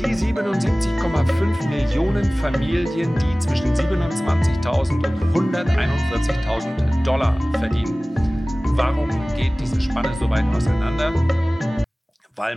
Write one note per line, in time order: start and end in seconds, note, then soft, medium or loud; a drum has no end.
0.00 0.16 F1 medium
0.00 0.35 A3 medium
0.00 0.68 D4 medium
0.00 0.68 D5 medium
0.04 0.21 A3 medium
0.04 cross-stick loud
0.04 mid tom medium
0.04 cabasa medium
0.21 0.32 C2 medium
0.21 0.34 C4 medium
0.21 cabasa soft
0.36 0.54 B3 medium
0.36 0.51 D5 medium
0.53 0.61 A3 medium
0.53 0.68 C4 loud
0.53 mid tom medium
0.53 cabasa medium
0.66 1.10 A1 loud
0.66 0.96 A3 medium
0.66 2.81 E4 medium
0.66 1.28 E4 loud
0.66 2.82 A4 medium
0.66 2.83 B4 medium
0.66 kick loud
0.66 mid tom medium
0.66 crash medium
0.66 cabasa soft
0.98 1.08 B3 medium
0.98 cabasa medium
1.15 1.56 E2 medium
1.15 1.23 C4 medium
1.15 mid tom medium
1.15 cabasa soft
1.29 1.61 E4 loud
1.29 cross-stick loud
1.29 cabasa soft
1.60 1.90 A3 medium
1.60 1.92 D4 loud
1.60 mid tom medium
1.60 cabasa medium
1.78 2.18 A1 medium
1.78 cabasa soft
1.90 2.86 C4 loud
1.90 2.38 B4 medium
1.90 cabasa soft
2.09 mid tom medium
2.23 2.66 A1 medium
2.23 kick loud
2.23 cabasa medium
2.40 2.48 C4 medium
2.40 cabasa soft
2.54 2.70 A3 medium
2.54 cross-stick loud
2.54 mid tom medium
2.54 cabasa soft
2.71 2.82 A1 medium
2.71 2.84 E4 medium
2.71 kick medium
2.84 3.04 A3 medium
2.84 3.12 C4 medium
2.84 3.15 C4 medium
2.84 3.13 E4 medium
2.84 3.13 A4 medium
2.84 3.13 B4 medium
2.84 cabasa medium
3.02 3.47 B3 medium
3.02 mid tom medium
3.02 cabasa soft
3.15 3.60 E2 loud
3.15 5.31 G#3 medium
3.15 3.46 G#3 medium
3.15 5.32 B3 medium
3.15 5.32 D4 medium
3.15 5.33 E4 medium
3.15 kick loud
3.15 cabasa soft
3.47 3.58 B3 medium
3.47 4.11 D4 loud
3.47 mid tom medium
3.47 cabasa medium
3.65 4.06 B1 medium
3.65 3.73 D4 medium
3.65 cabasa soft
3.79 cross-stick loud
3.79 cabasa soft
3.97 mid tom medium
4.10 4.40 G#3 medium
4.10 4.72 E4 loud
4.10 cabasa medium
4.28 4.68 E2 medium
4.28 cabasa soft
4.42 4.88 B3 medium
4.42 kick loud
4.42 mid tom medium
4.42 cabasa soft
4.73 5.16 E2 medium
4.73 kick loud
4.73 cabasa medium
4.90 4.98 D4 medium
4.90 mid tom medium
4.90 cabasa soft
5.04 5.20 G#3 medium
5.04 cross-stick loud
5.04 cabasa soft
5.22 5.32 E2 medium
5.22 5.35 E4 medium
5.35 5.63 G#3 medium
5.35 5.63 B3 medium
5.35 5.54 C4 medium
5.35 5.65 D4 medium
5.35 5.63 D4 medium
5.35 5.64 E4 medium
5.35 mid tom medium
5.35 cabasa medium
5.53 5.66 D4 medium
5.53 cabasa soft
5.65 6.10 D2 loud
5.65 7.81 F3 medium
5.65 5.96 A3 medium
5.65 7.82 A3 medium
5.65 7.82 C4 medium
5.65 5.76 F4 loud
5.65 kick loud
5.65 cabasa soft
5.69 7.83 E5 medium
5.74 5.84 G#4 loud
5.82 6.27 F4 loud
5.82 mid tom medium
5.97 6.07 C4 medium
5.97 cabasa medium
6.15 6.56 A1 medium
6.15 6.23 D4 medium
6.15 cabasa soft
6.28 6.60 F4 loud
6.28 cross-stick loud
6.28 mid tom medium
6.28 cabasa soft
6.59 6.90 A3 medium
6.59 6.89 D4 loud
6.59 cabasa medium
6.78 7.18 D2 medium
6.78 mid tom medium
6.78 cabasa soft
6.90 7.80 C4 medium
6.90 7.38 C4 medium
6.90 cabasa soft
7.22 7.66 D2 medium
7.22 kick loud
7.22 mid tom medium
7.22 cabasa medium
7.40 7.48 D4 medium
7.40 cabasa soft
7.54 7.70 A3 medium
7.54 cross-stick loud
7.54 cabasa soft
7.71 7.82 D2 loud
7.71 7.84 F4 medium
7.71 kick medium
7.71 mid tom medium
7.84 8.13 F3 medium
7.84 8.13 A3 medium
7.84 8.13 C4 medium
7.84 8.15 D4 medium
7.84 8.14 E4 medium
7.84 cabasa medium
8.03 cabasa soft
8.16 8.60 F1 loud
8.16 10.31 E3 medium
8.16 8.46 A3 medium
8.16 10.32 A3 medium
8.16 10.33 D4 medium
8.16 kick loud
8.16 mid tom medium
8.16 cabasa soft
8.47 8.80 A3 medium
8.47 8.57 C4 medium
8.47 cabasa medium
8.64 9.06 C2 medium
8.64 8.73 D4 medium
8.64 mid tom medium
8.64 cabasa soft
8.79 9.11 E4 medium
8.79 cross-stick loud
8.79 cabasa soft
9.10 9.40 A3 medium
9.10 9.43 D4 loud
9.10 kick medium
9.10 mid tom medium
9.10 cabasa medium
9.28 9.68 F1 medium
9.28 cabasa soft
9.41 9.57 C4 medium
9.41 10.34 C4 medium
9.41 kick loud
9.41 cabasa soft
9.59 mid tom medium
9.73 10.16 F1 medium
9.73 kick loud
9.73 cabasa medium
9.90 10.03 A3 medium
9.90 cabasa soft
10.04 10.20 C4 loud
10.04 cross-stick loud
10.04 mid tom medium
10.04 cabasa soft
10.21 10.62 C2 loud
10.21 10.34 A3 medium
10.34 10.55 B2 medium
10.34 10.55 E3 medium
10.34 10.55 A3 medium
10.34 10.51 A3 medium
10.34 10.53 B3 medium
10.34 10.56 D4 medium
10.34 cabasa medium
10.52 10.68 C4 medium
10.52 10.66 F4 medium
10.52 mid tom medium
10.52 cabasa soft
10.65 11.10 A1 medium
10.65 11.13 A3 medium
10.65 11.84 E4 medium
10.65 11.28 E4 loud
10.65 11.84 A4 medium
10.65 11.84 B4 medium
10.65 kick loud
10.65 mid tom medium
10.65 cabasa soft
10.99 cabasa medium
11.15 11.56 E2 medium
11.15 11.23 C4 medium
11.15 mid tom medium
11.15 cabasa soft
11.29 11.61 E4 loud
11.29 cross-stick loud
11.29 cabasa soft
11.60 11.84 A3 medium
11.60 11.84 D4 loud
11.60 mid tom medium
11.60 cabasa medium
11.77 11.84 A1 medium
11.77 cabasa soft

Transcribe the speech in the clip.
die 77,5 Millionen Familien, die zwischen 27.000 und 141.000 Dollar verdienen. Warum geht diese Spanne so weit auseinander? weil